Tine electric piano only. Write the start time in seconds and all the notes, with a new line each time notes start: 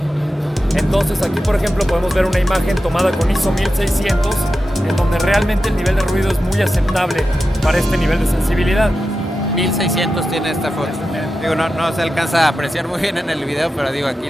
0.57 G#3 C4 D#4 G4
1.23 G#3 C4 D#4 G4
2.11 G#3 C4 D#4 G4
2.99 G#3 C4 D#4 G4
3.21 G#3 C4 D#4 G4
3.43 G#3 C4 D#4 G4
3.87 G#3 C4 D#4 G4
4.76 A#3 C#4 F4 G4
5.64 A#3 C#4 F4 G4
7.63 G#3 C4 D#4 G4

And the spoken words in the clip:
Entonces aquí por ejemplo podemos ver una imagen tomada con ISO 1600 en donde realmente el nivel de ruido es muy aceptable para este nivel de sensibilidad. 1600 tiene esta foto. Digo, no, no se alcanza a apreciar muy bien en el video, pero digo, aquí